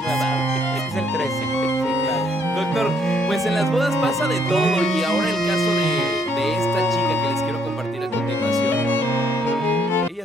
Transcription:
0.03 cello C3, violin G#5 C6
0.48 violin G5
0.63 violin F5
0.79 violin D#5
0.93 cello G#2, viola C4, violin C5 G#5
1.08 violin A#5
1.23 cello A#2, violin C6
1.53 cello C3, violin C#6
1.69 violin C6
1.83 cello C#3, violin A#4 A#5
2.12 cello D#3, violin G#4
2.27 violin G#5
2.42 cello F3, violin A#4 G5
2.71 cello C#3, viola A#3, violin C#5 A#5
2.86 cello D#3
3.01 cello F3, violin G#5
3.30 cello G3, violin G5
3.45 cello F3
3.59 cello D#3, viola C4, violin C5 G5
3.88 viola C#4, violin A#5
4.03 cello C#3
4.18 cello C3, viola D#4, violin C6
4.47 cello D#3, viola F#4, violin D#5 D#6
4.63 cello F3
4.77 cello F#3, viola F4, violin C#6
5.06 cello G#3, viola D#4, violin C6
5.22 cello F#3
5.36 cello F3, viola F4, violin C6
5.82 cello D#3
5.97 cello C#3
6.27 cello A#2, viola C#4, violin C#5 A#5
6.43 viola D#4
6.58 viola F4
6.74 viola F#4
6.89 viola F4
7.05 viola D#4
7.20 viola C#4
7.66 viola D#4
7.82 viola F4
7.97 viola F#4
8.12 cello A#2, viola A#3, violin C#4 A#4
8.28 violin C5
8.42 cello G#2, violin C#5
8.72 cello A#2, violin D#5
8.87 violin C#5
9.01 cello C3, violin D#4 C5
9.46 cello C#3, violin A#4
9.60 cello D#3, violin G#4
9.75 cello F3
9.90 viola C4, violin F4 A4

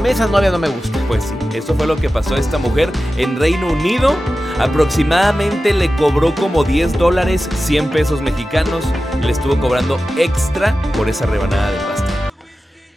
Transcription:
Already playing: grand piano F3 B4
0.00 grand piano C4 E4 A4
0.08 fingered electric bass A1, grand piano G3 D4 E4 A4, clean electric guitar D4, closed hi-hat
0.27 closed hi-hat
0.37 fingered electric bass A1, clean electric guitar A3, kick, closed hi-hat
0.55 muted clean electric guitar stroke, closed hi-hat
0.66 muted fingered electric bass stroke, snare, clap, closed hi-hat
0.84 fingered electric bass A2, closed hi-hat
0.94 grand piano G3 D4 E4 A4, clean electric guitar C4, kick, snare, closed hi-hat
1.12 fingered electric bass A1, kick, closed hi-hat
1.23 closed hi-hat
1.40 fingered electric bass A2, clean electric guitar D4, closed hi-hat
1.51 muted clean electric guitar stroke, closed hi-hat
1.69 fingered electric bass A2, clean electric guitar D4, kick, closed hi-hat
1.79 clean electric guitar A3, snare, clap, closed hi-hat
1.98 fingered electric bass E1, kick, closed hi-hat
2.08 fingered electric bass F1, muted clean electric guitar stroke, kick, closed hi-hat
2.26 fingered electric bass F#1, grand piano G3 D4 E4 C5, clean electric guitar G3, closed hi-hat
2.37 fingered electric bass G1, grand piano F3 B3 D4 G4, clean electric guitar B3, kick, closed hi-hat, crash
2.55 closed hi-hat
2.65 fingered electric bass G1, clean electric guitar A3, kick, closed hi-hat
2.84 muted clean electric guitar stroke, closed hi-hat
2.94 fingered electric bass B1, snare, clap, closed hi-hat
3.12 closed hi-hat
3.22 clean electric guitar B3, tenor saxophone G4, closed hi-hat
3.41 kick, closed hi-hat
3.51 tenor saxophone F4, closed hi-hat
3.69 fingered electric bass G1, clean electric guitar D4, closed hi-hat
3.80 muted clean electric guitar stroke, closed hi-hat
3.98 fingered electric bass G1, clean electric guitar D4, kick, closed hi-hat
4.08 grand piano F3 B3 D4 G4, tenor saxophone A4, muted fingered electric bass stroke, snare, clap, closed hi-hat
4.26 fingered electric bass B1, clean electric guitar B3, kick, closed hi-hat
4.37 muted clean electric guitar stroke, closed hi-hat
4.55 fingered electric bass B1, clean electric guitar B3, closed hi-hat
4.65 fingered electric bass C2, grand piano E3 A#3 D4 A4, clean electric guitar C4, tenor saxophone G4, kick, closed hi-hat
4.83 closed hi-hat
4.93 fingered electric bass C2, clean electric guitar A#3, kick, closed hi-hat
5.12 muted clean electric guitar stroke, closed hi-hat
5.22 fingered electric bass D2, tenor saxophone E4, snare, clap, closed hi-hat
5.41 closed hi-hat
5.51 clean electric guitar C4, tenor saxophone F4, closed hi-hat
5.69 tenor saxophone G4, kick, closed hi-hat
5.80 fingered electric bass C2, kick, closed hi-hat
5.98 clean electric guitar D4, closed hi-hat
6.08 fingered electric bass C3, muted clean electric guitar stroke, kick, closed hi-hat
6.27 clean electric guitar D4, closed hi-hat
6.37 grand piano E3 A#3 D4 A4, clean electric guitar A#3, snare, clap, closed hi-hat
6.55 fingered electric bass D2, closed hi-hat
6.65 fingered electric bass D#1, muted clean electric guitar stroke, kick, open hi-hat
6.83 fingered electric bass E1, clean electric guitar A3, closed hi-hat
6.94 fingered electric bass F1, grand piano F3 C4 E4 A4, clean electric guitar C4, analog synth pad C5 E5 A5 E6, kick, closed hi-hat
7.12 closed hi-hat
7.22 fingered electric bass F1, clean electric guitar A3, kick, closed hi-hat
7.40 muted clean electric guitar stroke, closed hi-hat
7.51 fingered electric bass A1, snare, clap, closed hi-hat
7.69 closed hi-hat
7.79 clean electric guitar C4, closed hi-hat
7.97 kick, closed hi-hat
8.08 closed hi-hat
8.26 fingered electric bass F1, clean electric guitar D4, closed hi-hat
8.37 muted clean electric guitar stroke, closed hi-hat
8.55 fingered electric bass F1, clean electric guitar D4, kick, closed hi-hat
8.66 grand piano F3 C4 E4 A4, snare, clap, closed hi-hat
8.84 fingered electric bass A1, clean electric guitar C4, kick, closed hi-hat
8.94 muted clean electric guitar stroke, open hi-hat
9.12 fingered electric bass C#2, clean electric guitar C4, closed hi-hat
9.23 fingered electric bass D2, grand piano F3 C4 D4 A4, clean electric guitar D4, analog synth pad D6, kick, closed hi-hat
9.41 closed hi-hat
9.51 fingered electric bass D2, clean electric guitar A3, kick, closed hi-hat
9.70 muted clean electric guitar stroke, closed hi-hat
9.80 fingered electric bass F2, snare, clap, closed hi-hat
9.98 closed hi-hat
10.08 clean electric guitar C4, snare, open hi-hat
10.27 kick, closed hi-hat
10.37 fingered electric bass D2, kick, closed hi-hat
10.55 clean electric guitar D4, closed hi-hat
10.65 fingered electric bass F2, muted clean electric guitar stroke, kick, closed hi-hat
10.84 fingered electric bass F1, clean electric guitar D4, closed hi-hat
10.94 fingered electric bass A1, grand piano F3 C4 D4 E4, clean electric guitar C4, snare, clap, closed hi-hat
11.12 closed hi-hat
11.23 fingered electric bass F1, muted clean electric guitar stroke, kick, open hi-hat
11.41 fingered electric bass F#1, clean electric guitar A3, closed hi-hat
11.51 fingered electric bass G1, grand piano F3 B3 D4 G4, tenor saxophone D4, analog synth pad B4 F5 G5 D6, kick, closed hi-hat, crash, tambourine
11.80 muted fingered electric bass stroke, closed hi-hat
11.98 fingered electric bass G2, kick, closed hi-hat
12.09 fingered electric bass G1, snare, clap, closed hi-hat, tambourine

